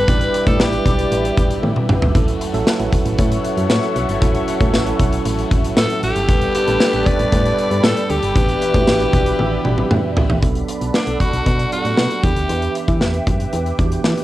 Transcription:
Already playing: G3 B3 D4 B4 G5 D6
0.07 A1 E2 B2 E3 G3 D4 E4 G4 B4 D5 E5, kick, closed hi-hat
0.21 closed hi-hat
0.33 B2 E3, closed hi-hat
0.46 A2 G3 D4 E4 A4 B4, kick, closed hi-hat
0.60 A1 G4, snare
0.72 G3 D4 E4 B4, closed hi-hat
0.86 B1, kick, closed hi-hat
0.99 closed hi-hat
1.10 A1 E2 B2, closed hi-hat
1.14 E3
1.25 closed hi-hat
1.37 A1, kick, closed hi-hat
1.51 closed hi-hat
1.63 A2, high tom
1.76 mid tom
1.89 A1, mid tom
2.02 G1, floor tom
2.14 A1 A2 E3 F#3 A3 C#4 E4 A4 F#5 C#6, kick, closed hi-hat
2.28 closed hi-hat
2.40 E3 A3, closed hi-hat
2.53 A1 F#3 C#4 E4 A4, closed hi-hat
2.67 snare, tambourine
2.79 A1 F#3 C#4 E4 B4, closed hi-hat
2.93 kick, closed hi-hat
3.05 A1, closed hi-hat
3.18 A2 E3 A3 F#4 A4 C#5, kick, closed hi-hat
3.32 closed hi-hat
3.44 closed hi-hat
3.57 F#2, closed hi-hat
3.70 A2, snare, tambourine
3.83 closed hi-hat
3.95 B1 E3 A3, closed hi-hat
4.09 G1, closed hi-hat
4.21 A1 A2 E3 F#3 A3 C#4 E4 A4, kick, closed hi-hat
4.35 closed hi-hat
4.47 E3 A3, closed hi-hat
4.60 A2 F#3 C#4 E4 A4, kick, closed hi-hat
4.74 A1, snare, tambourine
4.86 F#3 C#4 E4 A4, closed hi-hat
5.00 B1, kick, closed hi-hat
5.13 closed hi-hat
5.25 A1 A2 E3 A3, closed hi-hat
5.39 closed hi-hat
5.51 A1, kick, closed hi-hat
5.64 closed hi-hat
5.77 A2 A4, snare, tambourine
5.90 closed hi-hat
6.02 A1 E3 A3 G4, closed hi-hat
6.16 G1, closed hi-hat
6.28 A1 G2 D3 G3 B3 D4 G4 A4 B4 D5 G5 B5, kick, closed hi-hat
6.42 closed hi-hat
6.54 D3 G3 G4, closed hi-hat
6.67 A1 G3 B3 D4 A4, closed hi-hat
6.80 snare, tambourine
6.93 A1 G3 B3 D4 A4, closed hi-hat
7.06 D5, kick, closed hi-hat
7.19 A1, closed hi-hat
7.32 G2 A2 D3 G3, kick, closed hi-hat
7.45 closed hi-hat
7.58 closed hi-hat
7.71 G2, closed hi-hat
7.84 A2 A4, snare, tambourine
7.97 closed hi-hat
8.09 D2 D3 G3 G4, closed hi-hat
8.23 G1, closed hi-hat
8.35 A1 E2 B2 E3 B3 D4 E4 G4 B4 E5, kick, closed hi-hat
8.49 closed hi-hat
8.61 B2 E3, closed hi-hat
8.74 A2 E3 B3 D4 F#4, kick, closed hi-hat
8.87 A1, snare, tambourine
9.00 E3 B3 D4 G4, closed hi-hat
9.13 B1, kick, closed hi-hat
9.26 closed hi-hat
9.38 A1 E2 B2 E3, high tom
9.65 A1, mid tom
9.78 mid tom
9.91 A2, mid tom
10.16 A1 B2 E3, floor tom
10.30 A1, floor tom
10.42 B1 F#3 B3 D4 A4 D5 F#5 B5, kick, closed hi-hat
10.55 closed hi-hat
10.68 closed hi-hat
10.81 B1, closed hi-hat
10.94 D4, snare
11.07 B1, closed hi-hat
11.20 F#4, kick, closed hi-hat
11.33 B1, closed hi-hat
11.46 B2, kick, closed hi-hat
11.59 closed hi-hat
11.71 F#3 B3 D4 F#4 G4, closed hi-hat
11.79 A4
11.85 A2, closed hi-hat
11.97 B2, snare
12.11 closed hi-hat
12.23 E2 E3 B3 D4 G4 B4 E5 G5 D6, kick, closed hi-hat
12.36 D2, closed hi-hat
12.49 E2, closed hi-hat
12.62 closed hi-hat
12.75 closed hi-hat
12.88 E3, kick, closed hi-hat
13.01 E2, snare
13.14 closed hi-hat
13.27 F#2, kick, closed hi-hat
13.40 closed hi-hat
13.53 E2, closed hi-hat
13.66 closed hi-hat
13.78 E2 E3 B3 D4 F#4, kick, closed hi-hat
13.86 G4
13.92 closed hi-hat
14.04 E3, snare
14.17 closed hi-hat

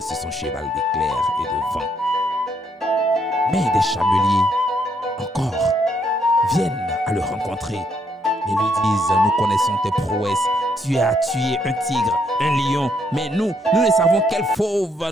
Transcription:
0.09 B4 D5 F#5
0.26 D5 F#5
0.43 B4 D5 F#5
0.60 D5 F#5 A5
0.76 B4 D5 F#5
0.93 D5 F#5
1.08 B4 D5 F#5 C#6
1.15 B5
1.26 D5 F#5
1.44 B4 D5 F#5 A5
1.61 D5 F#5 B5
1.79 B4 D5 F#5 A5
1.96 D5 F#5 B5
2.13 B4 D5 F#5
2.30 D5 F#5
2.46 B4 D5 F#5
2.64 D5 F#5
2.80 E4 A4 C#5 E5 F#5 A5
2.87 E5
2.97 E4 A4 A5
3.14 E4 A4 E5 F#5 A5
3.32 E4 A4 C#5 E5 A5
3.48 E4 A4 E5 A5
3.65 E4 A4 C#5 E5 A5
3.84 E4 A4 E5 A5
4.00 E4 A4 A5 B5
4.18 B4 D5 F#5
4.34 D5 F#5
4.51 B4 D5 F#5
4.68 B4 D5 F#5
4.85 B4 D5 F#5
5.02 B4 D5 F#5
5.19 B4 D5 F#5
5.35 D5 F#5
5.52 A#4 C#5 E5 F#5
5.69 C#5 F#5
5.86 A#4 C#5 F#5
6.03 A#4 C#5 F#5 A5
6.20 A#4 C#5 F#5 A#5
6.37 A#4 C#5 F#5
6.54 A#4 C#5 F#5
6.70 C#5 F#5
6.88 A4 D5 F#5
7.05 D5 F#5
7.21 A4 D5 F#5
7.40 A4 D5 F#5
7.55 A4 D5 F#5
7.73 A4 D5 F#5
7.89 A4 D5 F#5
8.07 D5 F#5
8.24 E4 A4 C#5 E5 A5
8.41 E4 A4 A5
8.56 E4 A4 E5 A5 C#6
8.75 E4 A4 C#5 E5 A5
8.93 E4 A4 E5 A5
9.09 E4 A4 C#5 E5 A5
9.24 E4 A4 E5 A5 B5
9.42 E4 A4 A5
9.59 B4 D5 F#5
9.76 D5 F#5
9.91 B4 D5 B5
9.95 F#5
10.08 F#5 A5
10.12 B4 D5
10.24 B4 D5 B5 C#6
10.29 F#5
10.44 B4 D5 F#5
10.61 B4 D5 F#5
10.77 D5 F#5
10.93 A#4 C#5 E5 F#5
11.12 C#5 F#5
11.27 A#4 C#5 F#5 G5
11.31 F#5
11.43 A#4 C#5 F#5
11.60 A#4 C#5 F#5
11.77 A#4 C#5 F#5
11.94 A#4 C#5 F#5 A#5
12.12 C#5 F#5
12.28 B4 D5 F#5 B5
12.45 D5 F#5
12.64 B4 D5 F#5
12.80 B4 D5 F#5
12.98 B4 D5 F#5
13.14 B4 D5 F#5
13.31 B4 D5 F#5
13.49 D5 F#5
13.64 E4 A4 C#5 E5 A5
13.82 E4 A4 A5
14.00 E4 A4 E5 A5
14.16 E4 A4 C#5 E5 A5
14.30 E4 A4 E5 F#5 A5
14.48 E4 A4 C#5 E5 A5

